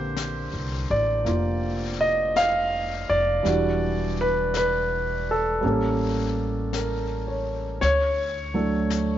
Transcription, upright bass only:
Already playing: A#1
0.53 C2
0.90 A1
1.26 F1
3.10 F1
3.45 E1
5.64 A1
7.82 D2

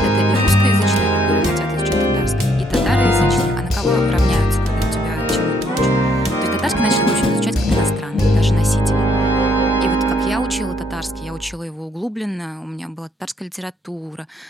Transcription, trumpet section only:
Already playing: D#4 A#4 C5 G#5
0.33 G4 C5 D#5 A#5
0.80 D#4 A#4 C5 G#5
1.42 C#4 G4 A#4 F5
1.76 F4 C5 D5 G5
2.74 D#4 A#4 B4 F5
3.85 G3 C4 D#4 A#4
4.18 A#3 C4 G4
4.66 G3 C4 D#4 A4
5.15 G3 C4 D#4 A#4
5.65 A#3 D#4 G4 C5
6.29 C4 G4 A#4 D#5
6.61 F4 A#4 C#5 G#5
7.72 D#4 A#4 C5 G#5
8.19 D#4 A#4 C5 G#5

